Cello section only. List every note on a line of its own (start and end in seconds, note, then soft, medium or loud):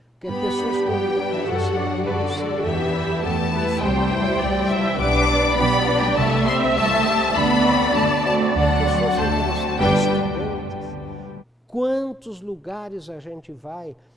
0.28 0.84 B3 medium
0.88 1.32 G3 soft
1.33 1.39 E3 soft
1.48 2.06 F#3 soft
2.07 2.66 D3 soft
2.66 3.23 E3 medium
3.24 3.81 A3 medium
3.83 4.99 G3 medium
5.00 5.57 D4 medium
5.59 6.02 B3 medium
6.03 6.17 G3 medium
6.18 6.47 A3 medium
6.47 6.77 C4 medium
6.77 7.35 A3 medium
7.36 7.95 B3 medium
7.96 8.04 A3 medium
8.26 8.56 A3 medium
8.56 9.16 F#3 medium
9.17 9.78 A3 medium
9.79 10.13 G3 medium